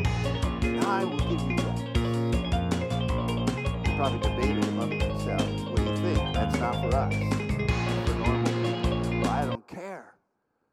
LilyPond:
<<
  \new Staff \with { instrumentName = "Clean electric guitar" } { \time 5/4 \key bes \dorian \tempo 4 = 157 aes'8 des''16 bes'16 des''8 aes'16 bes'16 c''8 des''16 aes'16 c''16 des''8 f'16 des''16 bes'8 c''16 | bes'16 des''16 bes'8 des''16 aes''16 f''8 des''16 c''16 f''16 c''8 des''16 bes'16 c''8 aes'16 des''16 bes'16 | aes'8 c''16 aes'16 c''8 aes'16 bes'16 c''8 des''16 aes'16 c''16 des''8 f'16 c''16 bes'8 c''16 | bes'16 c''16 aes'8 c''16 g''16 f''8 des''16 c''16 f''16 c''8 des''16 bes'16 c''8 aes'16 c''16 aes'16 |
aes'8 des''16 bes'16 des''8 aes'16 bes'16 c''8 des''16 aes'16 c''16 des''8 f'16 des''16 bes'8 c''16 | }
  \new Staff \with { instrumentName = "Clean electric guitar" } { \time 5/4 \key bes \dorian << { aes'8 des'8 f'4 aes'2 bes'8 des'8 | aes'8 des'8 f'4 aes'2. | <aes c' f' bes'>8 c'8 f'4 bes'2 bes'8 c'8 | aes'16 bes'16 c'8 f'4 bes'2. |
aes'8 des'8 ees'16 f'8. aes'2 bes'8 des'8 | } \\ { bes,4. bes4 f4. bes,4 | bes,4. bes4 f4. c8 bes,8 | aes,4. aes4 ees4. aes,4 | aes,4. aes4 ees2 aes,8 |
bes,4. bes4 f4. bes,4 | } >> }
  \new Staff \with { instrumentName = "Overdriven electric guitar" } { \time 5/4 \key bes \dorian r1 r4 | r1 r4 | r1 r4 | r1 r4 |
<bes, f bes des' f'>2 <bes, f bes des' f'>2. | }
  \new Staff \with { instrumentName = "Picked electric bass" } { \clef bass \time 5/4 \key bes \dorian bes,,4 bes,,8 bes,4. bes,,2 | bes,4 bes,,8 f,4 bes,,8 bes,,4. bes,,8 | aes,,4 aes,,8 aes,4. aes,,2 | aes,4 aes,,8 ees,4 aes,,8 aes,,4. c,8 |
bes,,4 bes,,8 bes,4. bes,,2 | }
  \new DrumStaff \with { instrumentName = "Drums" } \drummode { \time 5/4 <cymc bd>8 hh8 <hh bd>8 <hh bd sn>8 <hh sn>8 hh8 <hh bd>8 hh8 <hh sn>8 hh8 | <hh bd>8 hh8 <hh bd>8 <hh bd>8 <hh sn>8 <hh sn>8 <hh bd>8 hh8 <hh sn>8 <hh bd>8 | <hh bd>8 <hh sn>8 <hh bd>8 <hh bd>8 <hh sn>8 hh8 <hh bd>8 hh8 <hh sn>8 hh8 | <hh bd>8 hh8 <hh bd>8 <hh bd>8 <hh sn>8 hh8 <hh bd>8 <hh sn>8 <hh sn>8 <hh bd>8 |
<cymc bd>8 <hh sn>8 <hh bd>8 <hh bd>8 <hh sn>8 <hh sn>8 <hh bd>8 hh8 <hh sn>8 hh8 | }
>>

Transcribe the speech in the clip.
and I will give you rest. They probably debated among themselves, What do you think? That's not for us. That's for normal people. Well, I don't care.